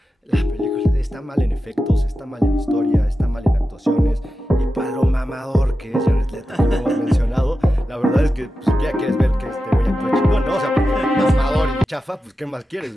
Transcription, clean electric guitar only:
0.33 0.47 D#4 loud
0.33 0.47 F4 medium
0.33 0.47 G#4 loud
0.59 0.85 D#4 medium
0.59 0.85 F4 medium
0.59 0.85 G#4 medium
1.11 muted clean electric guitar stroke soft
1.37 muted clean electric guitar stroke medium
1.52 muted clean electric guitar stroke soft
1.78 1.97 D#4 medium
1.78 1.97 F4 medium
1.78 1.97 G#4 medium
2.16 muted clean electric guitar stroke soft
2.42 2.56 D4 loud
2.42 2.56 D#4 medium
2.42 2.56 G4 loud
2.68 2.94 D4 medium
2.68 2.94 D#4 medium
2.68 2.94 F4 medium
3.20 muted clean electric guitar stroke soft
3.46 muted clean electric guitar stroke medium
3.61 muted clean electric guitar stroke soft
3.86 4.06 D4 medium
3.86 4.06 D#4 medium
3.86 4.06 A#4 medium
4.24 muted clean electric guitar stroke soft
4.50 4.65 C4 loud
4.50 4.65 G4 medium
4.50 4.65 G#4 medium
4.50 4.65 A#4 loud
4.76 5.03 C4 medium
4.76 5.03 G4 medium
4.76 5.03 G#4 medium
4.76 5.03 A#4 medium
5.29 muted clean electric guitar stroke soft
5.55 muted clean electric guitar stroke medium
5.69 muted clean electric guitar stroke soft
5.95 6.14 C4 medium
5.95 6.14 G4 medium
5.95 6.14 G#4 medium
5.95 6.14 A#4 medium
6.33 muted clean electric guitar stroke soft
6.59 6.74 C4 loud
6.59 6.74 D4 medium
6.59 6.74 D#4 medium
6.59 6.74 F4 medium
6.59 6.74 A#4 loud
6.85 7.12 C4 medium
6.85 7.12 D4 medium
6.85 7.12 D#4 medium
6.85 7.12 F4 medium
6.85 7.12 C5 medium
7.37 muted clean electric guitar stroke soft
7.63 muted clean electric guitar stroke medium
7.78 muted clean electric guitar stroke soft
8.04 8.23 C4 medium
8.04 8.23 D4 medium
8.04 8.23 D#4 medium
8.04 8.23 F4 medium
8.04 8.23 A#4 medium
8.42 muted clean electric guitar stroke soft
8.68 8.82 D#4 medium
8.68 8.82 F4 medium
8.68 8.82 G#4 loud
8.94 9.20 D#4 medium
8.94 9.20 F4 medium
8.94 9.20 G4 medium
9.46 muted clean electric guitar stroke soft
9.72 muted clean electric guitar stroke medium
9.87 muted clean electric guitar stroke soft
10.13 10.32 D#4 medium
10.13 10.32 F4 medium
10.13 10.32 G#4 medium
10.51 muted clean electric guitar stroke soft
10.77 10.91 D4 loud
10.77 10.91 D#4 medium
10.77 10.91 G4 loud
11.03 11.29 D4 medium
11.03 11.29 D#4 medium
11.03 11.29 G4 medium
11.55 muted clean electric guitar stroke soft

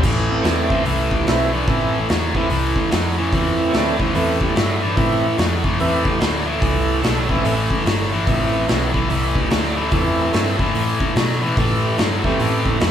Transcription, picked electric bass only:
0.04 0.44 A1 medium
0.45 0.85 E2 medium
0.86 1.26 C2 medium
1.27 1.67 B1 medium
1.68 2.08 A1 medium
2.10 2.50 E2 medium
2.51 2.75 C2 medium
2.76 muted picked electric bass stroke soft
2.93 3.32 F2 medium
3.33 3.73 E2 medium
3.74 4.14 D2 medium
4.16 4.55 E2 medium
4.57 4.97 G2 medium
4.97 5.37 A2 medium
5.39 5.79 F2 medium
5.80 6.20 E2 medium
6.22 6.61 D2 medium
6.62 7.02 C2 medium
7.04 7.44 B1 medium
7.45 7.69 A1 medium
7.86 8.26 G1 medium
8.27 8.67 A1 medium
8.69 9.09 B1 medium
9.11 9.50 C2 medium
9.52 9.91 D2 medium
9.92 10.32 E2 medium
10.34 10.74 G2 medium
10.76 10.99 A2 medium
11.16 11.56 B2 medium
11.57 11.97 A2 medium
11.99 12.39 G2 medium
12.41 12.80 A2 medium
12.82 12.90 F2 medium

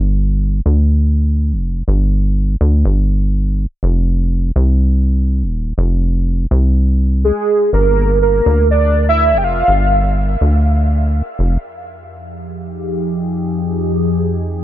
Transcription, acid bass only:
0.00 0.61 G1 loud
0.66 1.54 D2 loud
1.53 1.83 F1 medium
1.88 2.56 G1 loud
2.61 2.85 D2 loud
2.85 3.66 G1 medium
3.83 4.51 F1 loud
4.56 5.44 C2 loud
5.43 5.73 D#1 medium
5.78 6.46 F1 loud
6.51 7.32 C2 loud
7.73 8.42 G1 loud
8.46 9.35 D2 loud
9.33 9.64 F1 medium
9.68 10.37 G1 loud
10.41 11.22 D2 loud
11.39 11.58 F1 loud

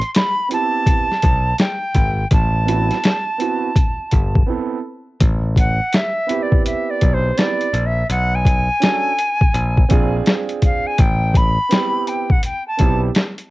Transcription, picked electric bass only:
1.23 1.52 B1 medium
1.95 2.24 G#1 loud
2.31 2.90 A1 loud
4.12 4.42 G1 medium
5.20 5.79 A1 loud
7.02 7.31 B1 medium
7.73 8.03 A#1 medium
8.10 8.68 B1 loud
9.54 9.83 A#1 loud
9.91 10.20 A#1 medium
10.99 11.57 A1 loud
12.80 13.09 B1 loud

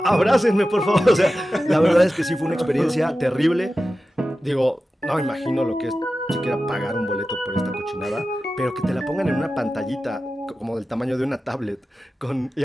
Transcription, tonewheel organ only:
0.13 0.54 G#4 medium
0.55 0.82 G#4 medium
0.82 1.15 F#4 loud
1.16 1.24 F4 medium
1.24 1.57 F#4 medium
1.58 1.66 D4 medium
1.66 2.04 D#4 loud
2.22 2.50 C#4 medium
2.50 3.72 B3 medium
5.03 5.10 D4 medium
5.18 5.46 C#4 medium
5.46 6.04 E4 medium
6.02 6.28 B4 loud
6.29 6.43 B4 medium
6.44 6.72 G#4 loud
6.72 7.25 B4 loud
7.29 7.73 B4 medium
7.74 8.00 G#4 medium
8.01 8.15 G#4 medium
8.17 8.41 G#4 medium
8.44 8.82 F#4 medium
9.01 9.25 D4 medium
9.29 10.51 C#4 medium

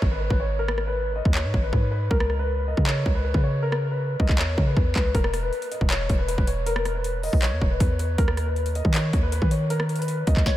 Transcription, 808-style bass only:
0.02 0.29 G#1 loud
0.30 1.22 G#1 loud
1.25 1.46 D#2 loud
1.44 1.53 G#2 loud
1.54 1.72 G#1 loud
1.73 2.09 G#2 loud
2.11 2.75 C#2 loud
2.77 3.05 C#3 loud
3.06 3.33 C#2 loud
3.34 4.16 C#3 loud
4.20 4.40 C#2 loud
4.39 4.57 E2 loud
4.58 4.76 C#3 loud
4.77 4.95 E2 loud
4.96 5.14 C#2 loud
5.15 5.51 E1 loud
5.81 6.08 E1 loud
6.10 6.37 E1 loud
6.38 7.29 E1 loud
7.33 7.53 B1 loud
7.52 7.61 E2 loud
7.61 7.80 E1 loud
7.80 8.17 E2 loud
8.18 8.82 D#2 loud
8.85 9.12 D#3 loud
9.13 9.41 D#2 loud
9.42 10.24 D#3 loud
10.27 10.36 D#2 loud
10.37 10.46 D#2 loud

